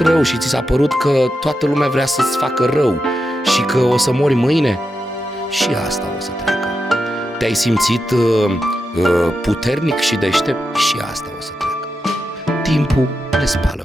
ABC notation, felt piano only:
X:1
M:4/4
L:1/8
Q:1/4=70
K:F
V:1 name="Felt piano"
f'2 c'2 d' e'3 | d' =b3 z3 g' | f'2 c'2 d' f'2 z | e' d'2 d' d'2 z g' |]